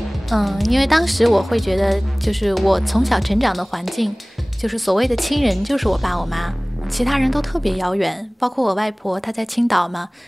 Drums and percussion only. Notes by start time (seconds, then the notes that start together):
0.14 kick, tambourine
0.28 closed hi-hat, tambourine
0.47 closed hi-hat, tambourine
0.61 kick, closed hi-hat, tambourine
0.79 snare, tambourine
0.93 closed hi-hat, tambourine
0.96 tambourine
0.99 tambourine
1.02 tambourine
1.09 closed hi-hat, tambourine
1.12 tambourine
1.26 snare, closed hi-hat, tambourine
1.45 tambourine
1.58 kick, closed hi-hat, tambourine
1.78 cross-stick, tambourine
1.91 closed hi-hat, tambourine
2.24 kick, closed hi-hat, tambourine
2.43 cross-stick, closed hi-hat, tambourine
2.57 snare, closed hi-hat, tambourine
2.76 tambourine
2.90 closed hi-hat, tambourine
3.08 closed hi-hat, tambourine
3.22 kick, closed hi-hat, tambourine
3.41 snare, tambourine
3.55 closed hi-hat, tambourine
3.74 closed hi-hat, tambourine
3.88 snare, closed hi-hat, tambourine
4.06 cross-stick, tambourine
4.20 closed hi-hat, tambourine
4.38 kick, cross-stick, tambourine
4.53 closed hi-hat, tambourine
4.72 tambourine
4.85 closed hi-hat, tambourine
5.04 kick, closed hi-hat, tambourine
5.18 snare, tambourine
5.27 closed hi-hat
5.36 kick, tambourine
5.51 closed hi-hat, tambourine
5.69 closed hi-hat, tambourine
5.82 kick, crash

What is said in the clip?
嗯，因为当时我会觉得，就是我从小成长的环境，就是所谓的亲人，就是我爸我妈，其他人都特别遥远。包括我外婆，她在青岛嘛，